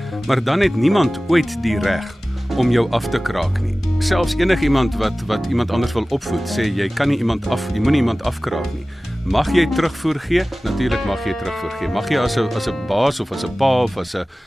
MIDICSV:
0, 0, Header, 1, 7, 480
1, 0, Start_track
1, 0, Tempo, 401338
1, 1710, Time_signature, 4, 2, 24, 8
1, 16837, End_track
2, 0, Start_track
2, 0, Title_t, "Grand piano"
2, 0, Program_c, 0, 0
2, 1087, Note_on_c, 0, 66, 76
2, 1088, Note_on_c, 0, 68, 80
2, 1089, Note_on_c, 0, 72, 69
2, 1094, Note_on_c, 0, 65, 64
2, 1690, Note_off_c, 0, 66, 0
2, 1691, Note_off_c, 0, 68, 0
2, 1691, Note_off_c, 0, 72, 0
2, 1693, Note_off_c, 0, 65, 0
2, 2984, Note_on_c, 0, 51, 84
2, 2990, Note_on_c, 0, 56, 82
2, 2991, Note_on_c, 0, 61, 79
2, 2993, Note_on_c, 0, 65, 84
2, 3597, Note_off_c, 0, 51, 0
2, 3600, Note_off_c, 0, 56, 0
2, 3601, Note_off_c, 0, 61, 0
2, 3602, Note_off_c, 0, 65, 0
2, 3625, Note_on_c, 0, 54, 68
2, 3631, Note_on_c, 0, 60, 65
2, 3632, Note_on_c, 0, 65, 63
2, 3636, Note_on_c, 0, 68, 73
2, 4354, Note_off_c, 0, 54, 0
2, 4358, Note_off_c, 0, 60, 0
2, 4358, Note_off_c, 0, 65, 0
2, 4360, Note_off_c, 0, 68, 0
2, 4898, Note_on_c, 0, 53, 78
2, 4903, Note_on_c, 0, 58, 73
2, 4906, Note_on_c, 0, 66, 89
2, 4907, Note_on_c, 0, 63, 68
2, 5051, Note_off_c, 0, 53, 0
2, 5053, Note_off_c, 0, 58, 0
2, 5055, Note_off_c, 0, 66, 0
2, 5056, Note_off_c, 0, 63, 0
2, 6349, Note_on_c, 0, 51, 81
2, 6351, Note_on_c, 0, 61, 65
2, 6354, Note_on_c, 0, 65, 86
2, 6356, Note_on_c, 0, 56, 69
2, 6496, Note_off_c, 0, 51, 0
2, 6497, Note_off_c, 0, 61, 0
2, 6499, Note_off_c, 0, 65, 0
2, 6500, Note_off_c, 0, 56, 0
2, 6832, Note_on_c, 0, 53, 76
2, 6834, Note_on_c, 0, 58, 66
2, 6836, Note_on_c, 0, 63, 70
2, 6846, Note_on_c, 0, 66, 81
2, 6977, Note_off_c, 0, 53, 0
2, 6979, Note_off_c, 0, 58, 0
2, 6979, Note_off_c, 0, 63, 0
2, 6984, Note_off_c, 0, 66, 0
2, 7480, Note_on_c, 0, 60, 69
2, 7485, Note_on_c, 0, 66, 78
2, 7487, Note_on_c, 0, 68, 77
2, 7489, Note_on_c, 0, 65, 68
2, 8201, Note_off_c, 0, 60, 0
2, 8203, Note_off_c, 0, 66, 0
2, 8204, Note_off_c, 0, 68, 0
2, 8205, Note_off_c, 0, 65, 0
2, 8917, Note_on_c, 0, 54, 72
2, 8921, Note_on_c, 0, 65, 70
2, 8922, Note_on_c, 0, 60, 70
2, 8925, Note_on_c, 0, 68, 75
2, 9384, Note_off_c, 0, 65, 0
2, 9393, Note_on_c, 0, 51, 79
2, 9396, Note_on_c, 0, 56, 72
2, 9396, Note_on_c, 0, 61, 61
2, 9402, Note_on_c, 0, 65, 79
2, 9639, Note_off_c, 0, 54, 0
2, 9641, Note_off_c, 0, 60, 0
2, 9643, Note_off_c, 0, 68, 0
2, 9668, Note_off_c, 0, 51, 0
2, 9669, Note_off_c, 0, 56, 0
2, 9669, Note_off_c, 0, 61, 0
2, 9672, Note_off_c, 0, 65, 0
2, 10176, Note_on_c, 0, 60, 67
2, 10177, Note_on_c, 0, 54, 83
2, 10180, Note_on_c, 0, 65, 70
2, 10181, Note_on_c, 0, 68, 90
2, 10329, Note_off_c, 0, 54, 0
2, 10329, Note_off_c, 0, 60, 0
2, 10330, Note_off_c, 0, 65, 0
2, 10331, Note_off_c, 0, 68, 0
2, 11312, Note_on_c, 0, 58, 61
2, 11314, Note_on_c, 0, 55, 66
2, 11323, Note_on_c, 0, 64, 75
2, 11325, Note_on_c, 0, 61, 60
2, 12037, Note_off_c, 0, 58, 0
2, 12038, Note_off_c, 0, 55, 0
2, 12042, Note_off_c, 0, 64, 0
2, 12043, Note_off_c, 0, 61, 0
2, 12750, Note_on_c, 0, 58, 73
2, 12756, Note_on_c, 0, 55, 83
2, 12758, Note_on_c, 0, 64, 80
2, 12761, Note_on_c, 0, 61, 71
2, 13229, Note_off_c, 0, 58, 0
2, 13231, Note_off_c, 0, 55, 0
2, 13232, Note_off_c, 0, 64, 0
2, 13234, Note_off_c, 0, 61, 0
2, 14494, Note_on_c, 0, 53, 67
2, 14494, Note_on_c, 0, 63, 59
2, 14499, Note_on_c, 0, 67, 74
2, 14500, Note_on_c, 0, 70, 64
2, 15115, Note_off_c, 0, 53, 0
2, 15115, Note_off_c, 0, 63, 0
2, 15117, Note_off_c, 0, 67, 0
2, 15118, Note_off_c, 0, 70, 0
2, 15151, Note_on_c, 0, 62, 42
2, 15152, Note_on_c, 0, 57, 45
2, 15153, Note_on_c, 0, 51, 51
2, 15155, Note_on_c, 0, 65, 50
2, 15431, Note_off_c, 0, 57, 0
2, 15431, Note_off_c, 0, 62, 0
2, 15432, Note_off_c, 0, 51, 0
2, 15433, Note_off_c, 0, 65, 0
2, 15949, Note_on_c, 0, 53, 65
2, 15954, Note_on_c, 0, 69, 76
2, 15962, Note_on_c, 0, 63, 61
2, 15963, Note_on_c, 0, 58, 65
2, 16100, Note_off_c, 0, 53, 0
2, 16102, Note_off_c, 0, 69, 0
2, 16107, Note_off_c, 0, 58, 0
2, 16107, Note_off_c, 0, 63, 0
2, 16837, End_track
3, 0, Start_track
3, 0, Title_t, "Bass clarinet"
3, 0, Program_c, 1, 71
3, 138, Note_on_c, 1, 44, 93
3, 229, Note_off_c, 1, 44, 0
3, 795, Note_on_c, 1, 61, 78
3, 1515, Note_off_c, 1, 61, 0
3, 1575, Note_on_c, 1, 60, 88
3, 1737, Note_on_c, 1, 58, 84
3, 1755, Note_off_c, 1, 60, 0
3, 2017, Note_off_c, 1, 58, 0
3, 2024, Note_on_c, 1, 56, 104
3, 2469, Note_off_c, 1, 56, 0
3, 4593, Note_on_c, 1, 63, 101
3, 5332, Note_off_c, 1, 63, 0
3, 5376, Note_on_c, 1, 61, 95
3, 5558, Note_on_c, 1, 60, 89
3, 5576, Note_off_c, 1, 61, 0
3, 5862, Note_off_c, 1, 60, 0
3, 5875, Note_on_c, 1, 58, 95
3, 6313, Note_off_c, 1, 58, 0
3, 7468, Note_on_c, 1, 58, 80
3, 7751, Note_off_c, 1, 58, 0
3, 7758, Note_on_c, 1, 56, 98
3, 7924, Note_off_c, 1, 56, 0
3, 11302, Note_on_c, 1, 61, 103
3, 11591, Note_off_c, 1, 61, 0
3, 11603, Note_on_c, 1, 60, 112
3, 11709, Note_off_c, 1, 60, 0
3, 16837, End_track
4, 0, Start_track
4, 0, Title_t, "Tenor saxophone"
4, 0, Program_c, 2, 66
4, 13049, Note_on_c, 2, 61, 106
4, 13241, Note_on_c, 2, 58, 91
4, 13259, Note_off_c, 2, 61, 0
4, 13715, Note_off_c, 2, 58, 0
4, 13725, Note_on_c, 2, 57, 78
4, 14208, Note_on_c, 2, 58, 83
4, 14226, Note_off_c, 2, 57, 0
4, 14991, Note_off_c, 2, 58, 0
4, 15015, Note_on_c, 2, 60, 84
4, 15606, Note_off_c, 2, 60, 0
4, 16837, End_track
5, 0, Start_track
5, 0, Title_t, "Upright bass"
5, 0, Program_c, 3, 32
5, 0, Note_on_c, 3, 44, 82
5, 255, Note_off_c, 3, 44, 0
5, 263, Note_on_c, 3, 46, 89
5, 733, Note_off_c, 3, 46, 0
5, 749, Note_on_c, 3, 44, 82
5, 1215, Note_off_c, 3, 44, 0
5, 1224, Note_on_c, 3, 41, 87
5, 1693, Note_off_c, 3, 41, 0
5, 1705, Note_on_c, 3, 39, 78
5, 2173, Note_off_c, 3, 39, 0
5, 2180, Note_on_c, 3, 37, 96
5, 2651, Note_off_c, 3, 37, 0
5, 2669, Note_on_c, 3, 36, 95
5, 3130, Note_off_c, 3, 36, 0
5, 3137, Note_on_c, 3, 34, 83
5, 3609, Note_off_c, 3, 34, 0
5, 3618, Note_on_c, 3, 32, 77
5, 4082, Note_off_c, 3, 32, 0
5, 4089, Note_on_c, 3, 30, 98
5, 4564, Note_off_c, 3, 30, 0
5, 4579, Note_on_c, 3, 29, 99
5, 5049, Note_off_c, 3, 29, 0
5, 5067, Note_on_c, 3, 31, 84
5, 5533, Note_off_c, 3, 31, 0
5, 5545, Note_on_c, 3, 32, 90
5, 6011, Note_off_c, 3, 32, 0
5, 6024, Note_on_c, 3, 34, 95
5, 6488, Note_off_c, 3, 34, 0
5, 6495, Note_on_c, 3, 41, 88
5, 6962, Note_off_c, 3, 41, 0
5, 6969, Note_on_c, 3, 39, 85
5, 7443, Note_off_c, 3, 39, 0
5, 7449, Note_on_c, 3, 41, 76
5, 7923, Note_off_c, 3, 41, 0
5, 7940, Note_on_c, 3, 46, 94
5, 8408, Note_off_c, 3, 46, 0
5, 8418, Note_on_c, 3, 44, 95
5, 8887, Note_off_c, 3, 44, 0
5, 8897, Note_on_c, 3, 42, 84
5, 9366, Note_off_c, 3, 42, 0
5, 9372, Note_on_c, 3, 41, 91
5, 9844, Note_off_c, 3, 41, 0
5, 9855, Note_on_c, 3, 39, 96
5, 10325, Note_off_c, 3, 39, 0
5, 10333, Note_on_c, 3, 37, 96
5, 10799, Note_off_c, 3, 37, 0
5, 10806, Note_on_c, 3, 34, 92
5, 11281, Note_off_c, 3, 34, 0
5, 11289, Note_on_c, 3, 36, 84
5, 11763, Note_off_c, 3, 36, 0
5, 11770, Note_on_c, 3, 37, 94
5, 12065, Note_off_c, 3, 37, 0
5, 12245, Note_on_c, 3, 34, 90
5, 12543, Note_off_c, 3, 34, 0
5, 12732, Note_on_c, 3, 31, 80
5, 13205, Note_off_c, 3, 31, 0
5, 13217, Note_on_c, 3, 36, 70
5, 13683, Note_off_c, 3, 36, 0
5, 13690, Note_on_c, 3, 39, 85
5, 14165, Note_off_c, 3, 39, 0
5, 14171, Note_on_c, 3, 43, 80
5, 14647, Note_off_c, 3, 43, 0
5, 14654, Note_on_c, 3, 45, 75
5, 15129, Note_off_c, 3, 45, 0
5, 15146, Note_on_c, 3, 46, 75
5, 15437, Note_off_c, 3, 46, 0
5, 15625, Note_on_c, 3, 48, 84
5, 16096, Note_off_c, 3, 48, 0
5, 16115, Note_on_c, 3, 43, 83
5, 16577, Note_off_c, 3, 43, 0
5, 16585, Note_on_c, 3, 41, 74
5, 16837, Note_off_c, 3, 41, 0
5, 16837, End_track
6, 0, Start_track
6, 0, Title_t, "Muted upright bass strokes"
6, 12075, Note_on_c, 9, 29, 38
6, 12194, Note_off_c, 9, 29, 0
6, 12570, Note_on_c, 9, 29, 39
6, 12690, Note_off_c, 9, 29, 0
6, 15450, Note_on_c, 9, 29, 36
6, 15570, Note_off_c, 9, 29, 0
6, 16837, End_track
7, 0, Start_track
7, 0, Title_t, "Drums"
7, 280, Note_on_c, 9, 44, 57
7, 280, Note_on_c, 9, 51, 83
7, 399, Note_off_c, 9, 44, 0
7, 399, Note_off_c, 9, 51, 0
7, 585, Note_on_c, 9, 51, 46
7, 704, Note_off_c, 9, 51, 0
7, 755, Note_on_c, 9, 51, 71
7, 874, Note_off_c, 9, 51, 0
7, 1239, Note_on_c, 9, 44, 55
7, 1239, Note_on_c, 9, 51, 71
7, 1358, Note_off_c, 9, 44, 0
7, 1358, Note_off_c, 9, 51, 0
7, 1544, Note_on_c, 9, 51, 46
7, 1663, Note_off_c, 9, 51, 0
7, 1711, Note_on_c, 9, 51, 68
7, 1830, Note_off_c, 9, 51, 0
7, 2191, Note_on_c, 9, 44, 62
7, 2191, Note_on_c, 9, 51, 80
7, 2311, Note_off_c, 9, 44, 0
7, 2311, Note_off_c, 9, 51, 0
7, 2500, Note_on_c, 9, 51, 47
7, 2620, Note_off_c, 9, 51, 0
7, 2663, Note_on_c, 9, 51, 66
7, 2783, Note_off_c, 9, 51, 0
7, 2824, Note_on_c, 9, 38, 28
7, 2943, Note_off_c, 9, 38, 0
7, 2988, Note_on_c, 9, 38, 46
7, 3108, Note_off_c, 9, 38, 0
7, 3141, Note_on_c, 9, 44, 61
7, 3141, Note_on_c, 9, 51, 68
7, 3261, Note_off_c, 9, 44, 0
7, 3261, Note_off_c, 9, 51, 0
7, 3622, Note_on_c, 9, 51, 72
7, 3742, Note_off_c, 9, 51, 0
7, 4094, Note_on_c, 9, 44, 65
7, 4094, Note_on_c, 9, 51, 74
7, 4213, Note_off_c, 9, 44, 0
7, 4213, Note_off_c, 9, 51, 0
7, 4583, Note_on_c, 9, 51, 69
7, 4702, Note_off_c, 9, 51, 0
7, 5062, Note_on_c, 9, 44, 50
7, 5062, Note_on_c, 9, 51, 70
7, 5182, Note_off_c, 9, 44, 0
7, 5182, Note_off_c, 9, 51, 0
7, 5369, Note_on_c, 9, 51, 49
7, 5489, Note_off_c, 9, 51, 0
7, 5530, Note_on_c, 9, 51, 71
7, 5650, Note_off_c, 9, 51, 0
7, 5851, Note_on_c, 9, 36, 52
7, 5971, Note_off_c, 9, 36, 0
7, 6019, Note_on_c, 9, 44, 64
7, 6019, Note_on_c, 9, 51, 71
7, 6139, Note_off_c, 9, 44, 0
7, 6139, Note_off_c, 9, 51, 0
7, 6506, Note_on_c, 9, 51, 61
7, 6626, Note_off_c, 9, 51, 0
7, 6980, Note_on_c, 9, 44, 52
7, 6980, Note_on_c, 9, 51, 74
7, 7100, Note_off_c, 9, 44, 0
7, 7100, Note_off_c, 9, 51, 0
7, 7291, Note_on_c, 9, 51, 51
7, 7410, Note_off_c, 9, 51, 0
7, 7461, Note_on_c, 9, 51, 74
7, 7581, Note_off_c, 9, 51, 0
7, 7621, Note_on_c, 9, 38, 30
7, 7740, Note_off_c, 9, 38, 0
7, 7781, Note_on_c, 9, 38, 48
7, 7901, Note_off_c, 9, 38, 0
7, 7940, Note_on_c, 9, 44, 66
7, 7940, Note_on_c, 9, 51, 75
7, 8060, Note_off_c, 9, 44, 0
7, 8060, Note_off_c, 9, 51, 0
7, 8251, Note_on_c, 9, 51, 52
7, 8257, Note_on_c, 9, 38, 38
7, 8371, Note_off_c, 9, 51, 0
7, 8377, Note_off_c, 9, 38, 0
7, 8419, Note_on_c, 9, 51, 64
7, 8539, Note_off_c, 9, 51, 0
7, 8732, Note_on_c, 9, 36, 56
7, 8852, Note_off_c, 9, 36, 0
7, 8897, Note_on_c, 9, 44, 69
7, 8897, Note_on_c, 9, 51, 74
7, 9017, Note_off_c, 9, 44, 0
7, 9017, Note_off_c, 9, 51, 0
7, 9202, Note_on_c, 9, 51, 55
7, 9212, Note_on_c, 9, 36, 70
7, 9321, Note_off_c, 9, 51, 0
7, 9331, Note_off_c, 9, 36, 0
7, 9383, Note_on_c, 9, 51, 72
7, 9503, Note_off_c, 9, 51, 0
7, 9858, Note_on_c, 9, 44, 70
7, 9858, Note_on_c, 9, 51, 71
7, 9978, Note_off_c, 9, 44, 0
7, 9978, Note_off_c, 9, 51, 0
7, 10336, Note_on_c, 9, 51, 75
7, 10456, Note_off_c, 9, 51, 0
7, 10816, Note_on_c, 9, 44, 62
7, 10816, Note_on_c, 9, 51, 77
7, 10936, Note_off_c, 9, 44, 0
7, 10936, Note_off_c, 9, 51, 0
7, 11125, Note_on_c, 9, 51, 54
7, 11129, Note_on_c, 9, 36, 73
7, 11245, Note_off_c, 9, 51, 0
7, 11249, Note_off_c, 9, 36, 0
7, 11298, Note_on_c, 9, 51, 68
7, 11417, Note_off_c, 9, 51, 0
7, 11616, Note_on_c, 9, 38, 61
7, 11736, Note_off_c, 9, 38, 0
7, 11780, Note_on_c, 9, 44, 57
7, 11780, Note_on_c, 9, 51, 83
7, 11900, Note_off_c, 9, 44, 0
7, 11900, Note_off_c, 9, 51, 0
7, 12092, Note_on_c, 9, 51, 52
7, 12212, Note_off_c, 9, 51, 0
7, 12422, Note_on_c, 9, 38, 66
7, 12542, Note_off_c, 9, 38, 0
7, 12582, Note_on_c, 9, 38, 91
7, 12702, Note_off_c, 9, 38, 0
7, 12739, Note_on_c, 9, 44, 55
7, 12745, Note_on_c, 9, 38, 61
7, 12859, Note_off_c, 9, 44, 0
7, 12865, Note_off_c, 9, 38, 0
7, 13049, Note_on_c, 9, 36, 82
7, 13056, Note_on_c, 9, 49, 88
7, 13169, Note_off_c, 9, 36, 0
7, 13176, Note_off_c, 9, 49, 0
7, 13695, Note_on_c, 9, 44, 50
7, 13695, Note_on_c, 9, 51, 64
7, 13814, Note_off_c, 9, 44, 0
7, 13814, Note_off_c, 9, 51, 0
7, 14002, Note_on_c, 9, 51, 56
7, 14121, Note_off_c, 9, 51, 0
7, 14345, Note_on_c, 9, 38, 27
7, 14464, Note_off_c, 9, 38, 0
7, 14508, Note_on_c, 9, 38, 37
7, 14627, Note_off_c, 9, 38, 0
7, 14656, Note_on_c, 9, 44, 62
7, 14656, Note_on_c, 9, 51, 66
7, 14775, Note_off_c, 9, 44, 0
7, 14775, Note_off_c, 9, 51, 0
7, 14960, Note_on_c, 9, 51, 61
7, 14966, Note_on_c, 9, 38, 77
7, 15080, Note_off_c, 9, 51, 0
7, 15086, Note_off_c, 9, 38, 0
7, 15623, Note_on_c, 9, 44, 58
7, 15623, Note_on_c, 9, 51, 63
7, 15742, Note_off_c, 9, 44, 0
7, 15742, Note_off_c, 9, 51, 0
7, 15937, Note_on_c, 9, 38, 47
7, 16056, Note_off_c, 9, 38, 0
7, 16099, Note_on_c, 9, 51, 58
7, 16219, Note_off_c, 9, 51, 0
7, 16589, Note_on_c, 9, 44, 56
7, 16589, Note_on_c, 9, 51, 62
7, 16708, Note_off_c, 9, 44, 0
7, 16708, Note_off_c, 9, 51, 0
7, 16837, End_track
0, 0, End_of_file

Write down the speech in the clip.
Maar dan het niemand ooit die reg om jou af te kraak nie selfs enigiemand wat wat iemand anders wil opvoed, sê jy kan nie iemand af jy moenie iemand afkraak nie. Mag jy terugvoer gee? Natuurlik mag jy terugvoer gee. Mag jy as 'n as 'n baas of as 'n pa of as 'n